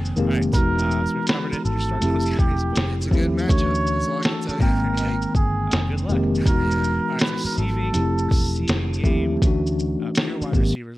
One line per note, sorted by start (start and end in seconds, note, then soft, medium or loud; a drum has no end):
0.00 0.12 F1 medium
0.00 0.10 D#3 medium
0.00 0.11 G#3 medium
0.00 0.11 A#3 medium
0.00 0.11 C4 medium
0.00 0.12 G5 medium
0.05 shaker soft
0.16 0.49 F1 medium
0.16 0.52 D#3 medium
0.16 0.52 G#3 medium
0.16 0.53 A#3 medium
0.16 0.53 C4 medium
0.16 0.54 G4 medium
0.16 shaker soft
0.42 shaker soft
0.53 1.06 E1 loud
0.53 1.96 E3 medium
0.53 1.97 G#3 medium
0.53 1.97 B3 medium
0.53 1.97 D#4 medium
0.53 1.98 F#4 medium
0.53 1.24 A#4 loud
0.53 kick loud
0.53 closed hi-hat medium
0.53 shaker medium
0.79 shaker soft
0.91 shaker soft
1.27 1.54 B4 medium
1.27 snare loud
1.27 closed hi-hat medium
1.27 shaker medium
1.52 1.63 A#4 medium
1.52 muted picked electric bass stroke soft
1.52 shaker soft
1.65 1.97 G#1 medium
1.65 2.35 A4 medium
1.65 shaker soft
2.01 2.34 F1 loud
2.01 3.08 F3 medium
2.01 3.08 A3 medium
2.01 3.09 C4 medium
2.01 3.09 E4 medium
2.01 3.10 G4 medium
2.01 closed hi-hat medium
2.01 shaker medium
2.26 shaker soft
2.39 2.71 E1 medium
2.39 2.96 G4 medium
2.39 kick medium
2.39 shaker soft
2.76 3.08 F1 medium
2.76 snare loud
2.76 closed hi-hat medium
2.76 shaker medium
3.01 shaker soft
3.11 3.44 D#2 medium
3.11 3.47 F3 medium
3.11 3.48 A3 medium
3.11 3.48 C4 medium
3.11 3.49 E4 medium
3.11 3.49 G4 medium
3.11 kick medium
3.11 shaker soft
3.38 shaker soft
3.48 4.02 D2 loud
3.48 4.60 E3 medium
3.48 4.60 A3 medium
3.48 4.61 C#4 medium
3.48 4.61 D4 medium
3.48 4.62 F#4 medium
3.48 4.20 C#5 loud
3.48 kick loud
3.48 closed hi-hat medium
3.48 shaker medium
3.74 shaker soft
3.87 shaker medium
4.23 4.45 A4 medium
4.23 snare loud
4.23 closed hi-hat medium
4.23 shaker medium
4.48 4.60 A4 medium
4.48 muted picked electric bass stroke soft
4.48 shaker soft
4.59 5.24 G#1 loud
4.59 6.02 D#3 medium
4.59 6.03 G#3 medium
4.59 6.03 A#3 medium
4.59 6.04 C4 medium
4.59 5.31 A#4 medium
4.59 6.04 G5 medium
4.59 kick loud
4.59 shaker soft
4.97 closed hi-hat medium
4.97 shaker medium
5.22 shaker soft
5.35 5.67 G1 medium
5.35 5.93 G#4 medium
5.35 kick medium
5.35 shaker soft
5.71 6.04 F1 medium
5.71 snare loud
5.71 closed hi-hat medium
5.71 shaker medium
5.98 shaker soft
6.09 6.41 F1 medium
6.09 6.44 D#3 medium
6.09 6.45 G#3 medium
6.09 6.45 A#3 medium
6.09 6.46 C4 medium
6.09 6.46 G4 medium
6.09 shaker soft
6.35 shaker soft
6.46 6.98 E1 loud
6.46 7.89 E3 medium
6.46 7.89 G#3 medium
6.46 7.89 B3 medium
6.46 7.90 D#4 medium
6.46 7.90 F#4 medium
6.46 7.16 A#4 loud
6.46 kick loud
6.46 closed hi-hat medium
6.46 shaker medium
6.71 shaker soft
6.84 shaker medium
7.19 7.42 B4 medium
7.19 snare loud
7.19 closed hi-hat medium
7.19 shaker medium
7.45 7.56 A#4 medium
7.45 muted picked electric bass stroke soft
7.45 shaker soft
7.57 7.89 G#1 medium
7.57 8.65 A4 medium
7.57 shaker soft
7.92 8.26 F1 loud
7.92 9.00 F3 medium
7.92 9.01 A3 medium
7.92 9.01 C4 medium
7.92 9.01 E4 medium
7.92 9.02 G4 medium
7.92 closed hi-hat medium
7.92 shaker medium
8.18 shaker soft
8.31 8.63 E1 medium
8.31 kick medium
8.31 shaker soft
8.55 shaker soft
8.68 9.00 F1 medium
8.68 snare loud
8.68 closed hi-hat medium
8.68 shaker medium
8.93 shaker soft
9.03 9.36 D#2 medium
9.03 9.40 F3 medium
9.03 9.40 A3 medium
9.03 9.40 C4 medium
9.03 9.41 E4 medium
9.03 9.41 G4 medium
9.03 kick medium
9.03 shaker soft
9.42 9.95 D2 loud
9.42 10.54 E3 medium
9.42 10.54 A3 medium
9.42 10.55 C#4 medium
9.42 10.55 D4 medium
9.42 kick loud
9.42 closed hi-hat medium
9.42 shaker medium
9.47 10.56 F#4 medium
9.66 shaker soft
9.79 shaker soft
10.15 snare loud
10.15 closed hi-hat medium
10.15 shaker medium
10.42 muted picked electric bass stroke soft
10.42 shaker soft
10.52 10.75 G#1 loud
10.52 10.75 D#3 medium
10.52 10.75 G#3 medium
10.52 10.75 A#3 medium
10.52 10.75 C4 medium
10.52 10.75 G4 medium
10.52 kick loud
10.52 shaker soft